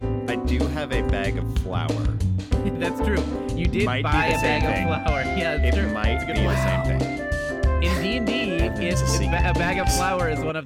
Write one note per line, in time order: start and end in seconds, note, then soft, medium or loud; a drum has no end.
0.00 0.11 A1 medium
0.00 0.26 B3 medium
0.00 0.26 C4 medium
0.00 0.26 D4 medium
0.00 0.27 G4 loud
0.28 0.88 B3 medium
0.28 0.88 C4 medium
0.28 0.89 D4 medium
0.28 0.89 F#4 medium
0.28 muted upright bass stroke soft
0.28 closed hi-hat medium
0.44 0.73 D2 medium
0.44 snare soft
0.60 snare loud
0.60 closed hi-hat medium
0.77 muted upright bass stroke soft
0.91 1.07 A1 medium
0.91 2.11 B3 medium
0.91 2.12 C4 medium
0.91 2.12 D4 medium
0.91 2.12 G4 loud
0.91 closed hi-hat medium
1.09 muted upright bass stroke soft
1.09 kick medium
1.24 1.52 A1 medium
1.24 closed hi-hat medium
1.56 muted upright bass stroke soft
1.56 kick medium
1.56 closed hi-hat medium
1.73 2.14 A1 medium
1.89 snare loud
1.89 closed hi-hat medium
2.05 kick medium
2.20 2.35 F#2 medium
2.20 closed hi-hat medium
2.37 muted upright bass stroke soft
2.37 snare soft
2.51 2.67 A1 loud
2.51 2.81 B3 medium
2.51 2.81 C4 medium
2.51 2.82 D4 medium
2.51 2.82 G4 medium
2.51 kick loud
2.51 closed hi-hat medium
2.82 2.97 B3 medium
2.82 2.98 C4 medium
2.82 2.98 D4 medium
2.82 2.99 A4 medium
2.82 muted upright bass stroke soft
2.82 closed hi-hat medium
2.99 3.29 D2 medium
2.99 3.29 B3 medium
2.99 3.30 C4 medium
2.99 3.30 D4 medium
2.99 3.30 A4 loud
3.17 snare loud
3.17 closed hi-hat medium
3.31 4.20 B3 medium
3.31 4.21 C4 medium
3.31 4.21 D4 medium
3.31 4.22 G4 medium
3.31 muted upright bass stroke soft
3.48 3.63 A1 medium
3.48 closed hi-hat medium
3.65 muted upright bass stroke soft
3.65 kick medium
3.80 4.08 A1 medium
3.80 closed hi-hat medium
4.12 4.63 A5 loud
4.12 muted upright bass stroke soft
4.12 kick medium
4.12 closed hi-hat medium
4.27 4.69 A1 medium
4.27 4.57 B3 medium
4.27 4.58 C4 medium
4.27 4.58 D4 medium
4.27 4.58 E4 medium
4.44 snare loud
4.44 closed hi-hat medium
4.59 5.04 B3 medium
4.59 5.04 C4 medium
4.59 5.04 D4 medium
4.59 5.05 E4 medium
4.59 5.10 G5 loud
4.59 kick medium
4.59 snare soft
4.76 4.90 F#2 medium
4.76 closed hi-hat medium
4.93 muted upright bass stroke soft
5.08 5.36 D2 medium
5.08 5.42 F5 medium
5.08 kick loud
5.08 crash medium
5.24 5.98 C4 medium
5.24 5.98 E4 medium
5.24 5.98 F4 medium
5.24 5.99 G4 medium
5.24 closed hi-hat soft
5.40 5.76 E5 medium
5.40 closed hi-hat medium
5.57 5.84 D2 medium
5.72 6.07 D5 medium
5.72 snare medium
5.72 closed hi-hat medium
5.89 muted upright bass stroke soft
5.89 closed hi-hat soft
6.03 6.18 D2 medium
6.03 6.33 C4 medium
6.03 6.34 E4 medium
6.03 6.34 F4 medium
6.03 6.34 A4 medium
6.03 6.39 F5 medium
6.03 kick medium
6.03 closed hi-hat medium
6.21 muted upright bass stroke soft
6.21 closed hi-hat soft
6.35 6.78 C2 medium
6.35 6.80 C4 medium
6.35 6.81 E4 medium
6.35 6.81 F4 medium
6.35 6.82 A4 medium
6.35 6.56 D5 medium
6.35 closed hi-hat medium
6.52 7.00 E5 medium
6.52 closed hi-hat soft
6.68 closed hi-hat medium
6.83 6.97 C2 medium
6.83 7.43 C4 medium
6.83 7.43 E4 soft
6.83 7.44 F4 medium
6.83 7.44 G4 medium
6.83 closed hi-hat soft
7.00 7.16 F5 medium
7.00 snare medium
7.00 closed hi-hat medium
7.16 7.67 D5 medium
7.16 muted upright bass stroke soft
7.16 closed hi-hat soft
7.31 7.46 D3 medium
7.31 open hi-hat medium
7.48 7.92 C4 medium
7.48 7.93 E4 medium
7.48 7.93 F4 medium
7.48 7.93 G4 medium
7.48 muted upright bass stroke soft
7.48 closed hi-hat soft
7.63 7.91 D2 medium
7.63 7.98 C5 medium
7.63 kick loud
7.63 closed hi-hat medium
7.95 8.25 C4 medium
7.95 8.25 E4 medium
7.95 8.26 F4 medium
7.95 8.26 G4 medium
7.95 8.28 E5 medium
7.95 closed hi-hat medium
8.11 8.39 D2 medium
8.11 closed hi-hat soft
8.27 8.57 C4 medium
8.27 8.57 E4 medium
8.27 8.58 F4 medium
8.27 8.58 G4 medium
8.27 8.44 E5 medium
8.27 snare medium
8.27 closed hi-hat medium
8.44 8.95 D5 medium
8.44 muted upright bass stroke soft
8.44 closed hi-hat soft
8.59 8.74 D2 medium
8.59 9.04 C4 medium
8.59 9.05 E4 medium
8.59 9.05 F4 medium
8.59 9.06 A4 medium
8.59 kick medium
8.59 closed hi-hat medium
8.76 muted upright bass stroke soft
8.76 closed hi-hat soft
8.91 9.33 C2 medium
8.91 9.24 C5 medium
8.91 closed hi-hat medium
9.07 9.86 C4 medium
9.07 9.87 E4 medium
9.07 9.88 F4 medium
9.07 9.88 A4 medium
9.23 9.62 A5 medium
9.23 closed hi-hat medium
9.40 9.53 C2 medium
9.40 kick medium
9.40 closed hi-hat soft
9.55 snare loud
9.55 closed hi-hat medium
9.66 9.74 A5 medium
9.72 10.22 G5 medium
9.72 muted upright bass stroke soft
9.72 closed hi-hat soft
9.87 10.01 A#1 medium
9.87 10.33 C4 medium
9.87 10.33 C#4 medium
9.87 10.33 D#4 medium
9.87 10.33 G#4 medium
9.87 kick medium
9.87 open hi-hat medium
10.04 muted upright bass stroke soft
10.04 closed hi-hat soft
10.19 10.47 A#1 medium
10.19 10.50 F5 medium
10.19 closed hi-hat medium
10.35 10.50 C4 medium
10.35 10.50 C#4 medium
10.35 10.50 D#4 medium
10.35 10.50 G4 medium
10.35 closed hi-hat soft